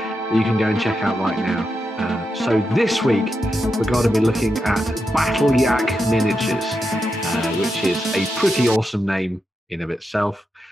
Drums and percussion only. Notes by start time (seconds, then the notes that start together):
3.32 closed hi-hat
3.43 closed hi-hat
3.53 open hi-hat
3.63 closed hi-hat
3.73 closed hi-hat
3.84 closed hi-hat
3.94 open hi-hat
4.04 closed hi-hat
4.15 closed hi-hat
4.25 closed hi-hat
4.35 open hi-hat
4.45 closed hi-hat
4.56 closed hi-hat
4.66 closed hi-hat
4.76 open hi-hat
4.86 closed hi-hat
4.97 closed hi-hat
5.07 closed hi-hat
5.17 open hi-hat
5.38 closed hi-hat
5.48 closed hi-hat
5.58 open hi-hat
5.69 closed hi-hat
5.79 closed hi-hat
5.89 closed hi-hat
5.99 open hi-hat
6.10 closed hi-hat
6.20 closed hi-hat
6.30 closed hi-hat
6.41 open hi-hat
6.51 closed hi-hat
6.61 closed hi-hat
6.71 closed hi-hat
6.82 open hi-hat
6.92 closed hi-hat
7.02 closed hi-hat
7.12 closed hi-hat
7.23 open hi-hat
7.33 closed hi-hat
7.43 closed hi-hat
7.54 closed hi-hat
7.64 open hi-hat
7.74 closed hi-hat
7.84 closed hi-hat
7.95 closed hi-hat
8.05 open hi-hat
8.15 closed hi-hat
8.26 closed hi-hat
8.36 closed hi-hat
8.46 open hi-hat
8.56 closed hi-hat
8.67 closed hi-hat